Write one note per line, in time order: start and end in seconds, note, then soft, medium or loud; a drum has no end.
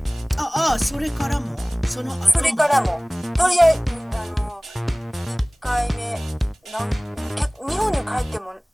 0.05 0.27 A#1 medium
0.05 kick medium
0.05 open hi-hat loud
0.05 shaker medium
0.19 closed hi-hat medium
0.19 shaker medium
0.30 0.42 D#2 medium
0.30 kick loud
0.30 closed hi-hat medium
0.30 shaker medium
0.43 closed hi-hat medium
0.56 open hi-hat loud
0.56 high tom medium
0.56 shaker medium
0.69 1.04 D#1 loud
0.69 closed hi-hat medium
0.69 shaker medium
0.81 kick loud
0.81 snare loud
0.81 closed hi-hat medium
0.81 mid tom medium
0.81 shaker medium
0.94 closed hi-hat soft
0.94 mid tom medium
1.07 1.18 A#1 medium
1.07 open hi-hat loud
1.07 shaker medium
1.20 1.55 A#2 medium
1.20 closed hi-hat medium
1.20 mid tom loud
1.20 shaker medium
1.32 kick loud
1.32 closed hi-hat medium
1.32 shaker medium
1.46 closed hi-hat soft
1.57 1.69 A#1 loud
1.57 open hi-hat loud
1.57 shaker loud
1.71 1.81 A#1 medium
1.71 closed hi-hat medium
1.71 shaker medium
1.83 2.10 A#2 medium
1.83 kick loud
1.83 snare loud
1.83 closed hi-hat medium
1.83 shaker soft
1.97 closed hi-hat medium
2.09 2.30 F2 medium
2.09 open hi-hat loud
2.09 shaker medium
2.22 closed hi-hat medium
2.22 shaker medium
2.34 2.45 A#1 medium
2.34 kick loud
2.34 closed hi-hat medium
2.34 shaker soft
2.47 closed hi-hat soft
2.60 open hi-hat loud
2.60 shaker medium
2.73 3.07 A#2 loud
2.73 closed hi-hat medium
2.73 shaker medium
2.85 kick loud
2.85 snare loud
2.85 closed hi-hat medium
2.85 shaker medium
2.99 closed hi-hat soft
3.10 3.21 F2 loud
3.10 open hi-hat loud
3.10 shaker medium
3.23 3.34 A#2 medium
3.23 closed hi-hat medium
3.23 shaker medium
3.35 kick loud
3.35 closed hi-hat medium
3.35 shaker medium
3.49 closed hi-hat soft
3.61 3.72 A#1 medium
3.61 open hi-hat loud
3.61 shaker medium
3.74 3.85 A#1 medium
3.74 closed hi-hat medium
3.74 shaker medium
3.87 4.14 A#2 medium
3.87 kick loud
3.87 snare loud
3.87 closed hi-hat medium
3.87 shaker medium
4.00 closed hi-hat soft
4.12 4.34 F2 medium
4.12 kick medium
4.12 open hi-hat loud
4.12 shaker medium
4.25 closed hi-hat medium
4.25 shaker medium
4.37 4.48 A#1 medium
4.37 kick loud
4.37 closed hi-hat medium
4.37 shaker soft
4.50 closed hi-hat medium
4.63 open hi-hat loud
4.63 shaker medium
4.75 5.10 A#2 loud
4.75 closed hi-hat medium
4.75 shaker medium
4.88 kick loud
4.88 snare loud
4.88 closed hi-hat medium
4.88 shaker medium
5.01 closed hi-hat soft
5.13 5.25 F2 loud
5.13 open hi-hat loud
5.13 shaker medium
5.27 5.37 A#2 medium
5.27 closed hi-hat medium
5.27 shaker medium
5.39 kick loud
5.39 closed hi-hat medium
5.39 shaker soft
5.53 closed hi-hat soft
5.64 5.76 G#1 loud
5.64 open hi-hat loud
5.64 shaker medium
5.77 5.88 G#1 medium
5.77 closed hi-hat medium
5.77 shaker medium
5.90 6.17 G#2 medium
5.90 kick loud
5.90 snare loud
5.90 closed hi-hat medium
5.90 shaker medium
6.03 closed hi-hat soft
6.16 6.37 D#2 medium
6.16 open hi-hat loud
6.16 shaker medium
6.28 closed hi-hat medium
6.28 shaker medium
6.41 6.52 G#1 medium
6.41 kick loud
6.41 closed hi-hat medium
6.41 shaker medium
6.54 closed hi-hat soft
6.66 open hi-hat loud
6.66 shaker medium
6.79 7.14 G#2 loud
6.79 closed hi-hat medium
6.79 shaker medium
6.91 kick loud
6.91 snare loud
6.91 closed hi-hat medium
6.91 shaker medium
7.05 closed hi-hat soft
7.17 7.28 D#2 loud
7.17 open hi-hat loud
7.17 shaker medium
7.30 7.41 G#2 medium
7.30 closed hi-hat medium
7.30 shaker medium
7.42 kick loud
7.42 closed hi-hat medium
7.42 shaker soft
7.55 closed hi-hat soft
7.68 7.79 G#1 loud
7.68 open hi-hat loud
7.68 shaker medium
7.80 7.91 G#1 medium
7.80 closed hi-hat medium
7.80 shaker medium
7.93 8.20 G#2 medium
7.93 kick loud
7.93 snare loud
7.93 closed hi-hat medium
7.93 shaker soft
8.07 closed hi-hat soft
8.18 8.38 D#2 medium
8.18 kick medium
8.18 open hi-hat loud
8.18 shaker medium
8.32 closed hi-hat medium
8.32 shaker medium